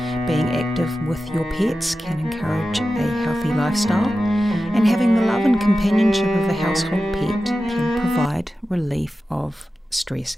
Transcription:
Already playing: B2
1.30 D#3
1.67 E3
2.04 F#3
2.24 A#3
2.41 G#2 G#3
2.77 B3
2.96 A#3
3.50 B3
3.67 G#3
3.84 G#2 A#3
4.17 G#3
4.53 E3
4.70 G#3
4.87 F#3
5.21 G3
5.55 G#3
5.89 G3
6.58 D#3
6.75 E3
6.93 G3
7.27 G#3
7.44 B3
7.62 A#3
7.95 B3

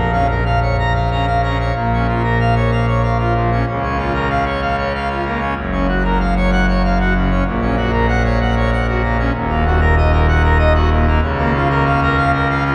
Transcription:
Already playing: A#1 A#2 A#4
0.13 C#4 F5
0.30 A#4
0.45 F5
0.62 C#5
0.79 A#5
0.95 F5
1.12 C#4 A#5
1.27 F5
1.43 C#4 A#5
1.61 C#5
1.75 A#1 A#2
1.93 C#4
2.09 F4
2.24 A#4
2.40 F5
2.56 C#5
2.72 F5
2.88 C#5
3.03 F5
3.20 F4
3.36 F3
3.52 C#4
3.68 C#2 C#3
3.83 C#4
3.99 F4
4.14 A#4
4.30 F5
4.46 C#5
4.62 F5
4.78 C#5
4.95 F5
5.11 F4
5.26 A#3
5.41 C#4
5.57 F#1 F#2
5.73 C#4
5.89 F#4
6.04 A#4
6.20 F5
6.36 C#5
6.52 F#5
6.69 C#5
6.85 F5
7.00 F#4
7.15 C#3
7.31 C#4
7.46 A#1 A#2
7.62 C#4
7.77 F#4
7.92 A#4
8.09 F#5
8.25 C#5
8.41 F#5
8.56 C#5
8.73 F#5
8.88 F#4
9.03 A#3
9.19 C#4
9.34 D#1 D#2
9.50 A#3
9.66 F#4
9.81 A#4
9.98 D#5
10.12 A#4
10.29 F#5
10.43 A#4
10.59 D#5
10.75 F#4
10.91 A#2
11.07 A#3
11.22 C#2 C#3
11.38 A#3
11.54 F4
11.70 A#4
11.86 F5
12.03 A#4
12.17 F5
12.33 A#4
12.50 F5
12.65 F4

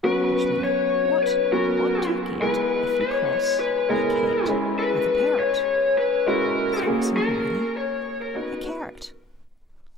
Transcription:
0.03 F#3 B3 C#4 F#4 B4
0.64 C#5
1.23 B4
1.52 F#3 B3 C#4 F#4 A#4
2.40 G#3 B3 E4 G#4 B4
3.01 C#5
3.60 B4
3.89 G#3 B3 E4 G#4 A#4
4.48 G#3 C#4 E4 G#4
4.79 B4
5.39 C#5
5.98 B4
6.26 G#3 C#4 E4 F#4 A#4
6.86 A#3 C#4 F#4 G#4
7.17 A#4
7.77 C#5
8.22 A#4
8.35 B3 C#4 D#4 F#4 B4
8.65 B3 C#4 D#4 F#4
8.94 A#4

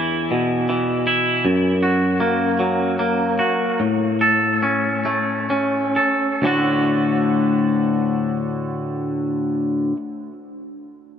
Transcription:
Already playing: E2 E3 E4
0.31 B2
0.69 E3
1.07 E4
1.45 F#2
1.83 F#4
2.20 A#3
2.59 F#3
2.99 A#3
3.39 F#4
3.80 A2
4.21 A4
4.63 C#4
5.05 A3
5.50 C#4
5.96 A4
6.42 D2 A2 D3 A3
6.46 F#4

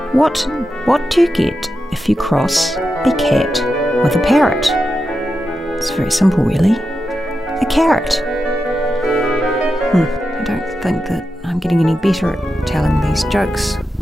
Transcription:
Already playing: F2
0.06 A3 C4 A4 F5
0.26 A3 D#4 C5 D#5
0.39 B4
0.47 C4 F4 A4 F5
0.68 E2 A3 E4 F#4 C#6
0.89 C#4 A4 A5
1.11 A3 E4 C#6
1.33 C#4 A4 A5
1.54 G#3 E4 B5
1.75 B3 G#4 C#6
2.17 A2 A3 A4
2.36 C#3 C#4 E4 C#5
2.55 E3 E4 E5
2.75 F#3 F#4 A4 F#5
2.95 E3 E4 E5
3.14 D3 D4 B4 D5
3.33 C#3 C#4 C#5
3.52 B2 B3 B4
3.72 D3 D4 D5
3.92 B2 B3 B4
4.11 D3 D4 D5
4.30 D2 E4 G#4 E5 G#5
4.49 E4 G#5
4.61 D5
4.69 D2 E4 F#4 F#5 G#5
4.88 E4 G#5
4.99 E5
5.07 C#2 E4 C#5 A5
5.27 E4 A5
5.46 E2 E4 G#4 B4 G#5
5.68 E4 G#5
5.88 E2 D4 G#5
6.08 E4 G#5
6.28 E2 G#4 G#5
6.48 A4 G#5
6.68 A2 C#4 F#4 A5
6.88 C#4 A4 A5
7.07 A2 C#4 E4 C#5 A5
7.28 C#4 E5 A5
7.46 A2 C#4 F#5 A5
7.66 C#4 E5 A5
7.85 D3 B3 F#4 D5 F#5
8.05 B3 C#5 F#5
8.25 D3 B3 B4 F#5
8.45 B3 D5 F#5
8.64 D3 B3 D4 B4 F#5
8.83 B3 F#5
9.02 B2 D4 E4 A4 F#5
9.23 G#4
9.41 C3 D#4 C5 F#5
9.61 C#4 D#5
9.80 C#3 B3 F4 C#5 F5
10.00 B4
10.20 F#2 C#4 F#4 B4 F#5
10.61 C#4 A4 F#5
11.63 F#2 F#3 F#4 F#5
11.83 A2 A3 A4 A5
12.03 C#3 C#4 C#5 C#6
12.23 D3 D4 D5 D6
12.42 C#3 C#4 C#5 C#6
12.62 B2 B3 B4 B5
12.82 A2 A3 A4 A5
13.01 G#2 G#3 G#4 G#5
13.21 B2 B3 B4 B5
13.41 G#2 G#3 G#4 G#5

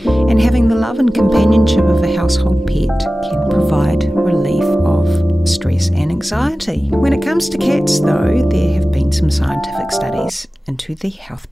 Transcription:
0.05 C2 A#3 D4 E4 A4 C5
0.76 D2
1.16 D2 A#3 D4 E4 A4 C5
1.33 A#3 D4 E4 A4 C5
1.37 D2
1.76 D2 G3 D4 E4 F4 C5
2.05 C2
2.23 C2
2.65 F1
2.89 E5 G5
3.06 D5 F5
3.31 C#2 D5
3.47 G3 D4 E4 F4 C5
3.51 D2
4.15 G3 D4 E4 F4 C5
4.58 G3 D4 E4 F4 D5
4.79 E2
5.65 F2
6.08 D2
6.33 D2
6.76 C#2
6.90 D2 G3 D4 E4 F4 A4
7.36 D3
7.58 D3 G3 D4 E4 F4 C5
8.01 G3 D4 E4 F4 D5
8.23 D2
9.49 F5 A5
9.75 E5 G5
9.92 G4 D5 F5
10.18 A#4 C5 E5

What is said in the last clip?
and having the love and companionship of a household pet can provide relief of stress and anxiety. When it comes to cats, though, there have been some scientific studies into the health